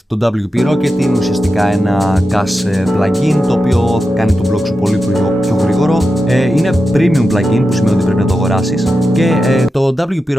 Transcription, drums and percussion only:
0.58 shaker
0.87 shaker
1.02 shaker
1.15 shaker
1.44 udu, shaker
1.59 shaker
1.72 shaker
2.01 shaker
2.16 udu, shaker
2.30 shaker
2.58 shaker
2.73 shaker
2.86 shaker
3.15 shaker
3.30 shaker
3.44 shaker
3.72 udu, shaker
3.87 shaker
4.01 shaker
4.29 udu, shaker
4.45 shaker
4.58 shaker
4.86 shaker
5.02 shaker
5.15 shaker
5.44 shaker
5.59 shaker
5.72 shaker
6.01 udu, shaker
6.16 shaker
6.29 shaker
6.58 shaker
6.73 udu, shaker
6.86 shaker
7.15 shaker
7.30 shaker
7.43 shaker
7.72 shaker
7.88 shaker
8.01 shaker
8.29 udu, shaker
8.45 shaker
8.58 shaker
8.86 udu, shaker
9.02 shaker
9.15 shaker
9.43 shaker
9.59 shaker

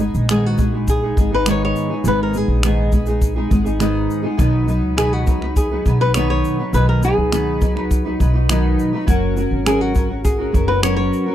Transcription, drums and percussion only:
0.15 shaker
0.29 finger snap, shaker
0.58 kick, shaker
0.87 kick, shaker
1.17 kick, shaker
1.46 finger snap, shaker
1.76 shaker
2.04 shaker
2.33 shaker
2.63 finger snap, shaker
2.92 kick, shaker
3.06 shaker
3.21 kick, shaker
3.51 kick, shaker
3.66 shaker
3.80 finger snap, shaker
4.10 shaker
4.39 kick, shaker
4.68 shaker
4.98 finger snap, shaker
5.27 kick, shaker
5.42 finger snap
5.56 kick, shaker
5.86 kick, shaker
6.14 finger snap, shaker
6.44 shaker
6.73 shaker
7.02 shaker
7.32 finger snap, shaker
7.61 kick, shaker
7.77 finger snap
7.91 kick, shaker
8.20 kick, shaker
8.49 finger snap, shaker
8.79 shaker
9.08 kick, shaker
9.37 shaker
9.66 finger snap, shaker
9.95 kick, shaker
10.25 kick, shaker
10.54 kick, shaker
10.83 finger snap, shaker
11.13 shaker

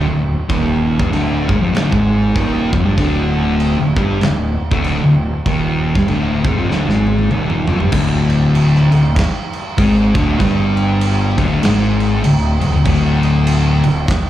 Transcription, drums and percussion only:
0.50 kick, crash
1.00 kick
1.13 crash
1.49 kick
1.75 snare, crash
1.92 kick
2.36 kick, crash
2.73 kick
2.98 kick, crash
3.60 crash
3.97 kick
4.21 snare, crash
4.71 kick
4.84 crash
5.46 kick, crash
5.95 kick, snare
6.08 crash
6.45 kick
6.71 snare
6.90 snare
7.07 high tom
7.19 high tom
7.31 mid tom
7.50 mid tom
7.67 floor tom
7.80 floor tom
7.92 kick, crash
8.30 crash
8.55 crash
8.76 snare
8.92 crash
9.16 kick, snare, crash
9.53 crash
9.78 kick, crash
10.15 kick, crash
10.40 kick, crash
10.77 crash
11.01 crash
11.38 kick, crash
11.63 snare, crash
12.00 crash
12.24 crash
12.61 crash
12.86 kick, crash
13.23 crash
13.47 crash
13.84 crash
14.08 kick, snare, crash

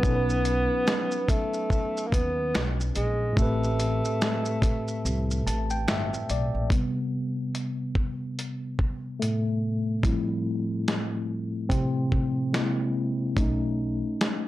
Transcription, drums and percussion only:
0.03 kick, shaker
0.30 shaker
0.45 closed hi-hat, shaker
0.87 finger snap, snare, shaker
1.11 shaker
1.28 kick, closed hi-hat, shaker
1.54 shaker
1.70 kick, shaker
1.97 shaker
2.12 kick, closed hi-hat, shaker
2.55 finger snap, snare, shaker
2.81 shaker
2.96 closed hi-hat, shaker
3.37 kick, shaker
3.64 shaker
3.80 closed hi-hat, shaker
4.05 shaker
4.22 finger snap, snare, shaker
4.45 shaker
4.62 kick, closed hi-hat, shaker
4.88 shaker
5.06 shaker
5.31 shaker
5.47 closed hi-hat, shaker
5.70 shaker
5.88 finger snap, snare, shaker
6.14 shaker
6.30 closed hi-hat, shaker
6.70 kick, closed hi-hat
7.55 closed hi-hat
7.95 kick
8.39 closed hi-hat
8.79 kick
9.22 closed hi-hat
10.03 kick, closed hi-hat
10.88 snare, closed hi-hat
11.70 kick, closed hi-hat
12.12 kick
12.54 snare, closed hi-hat
13.37 kick, closed hi-hat
14.21 snare, closed hi-hat

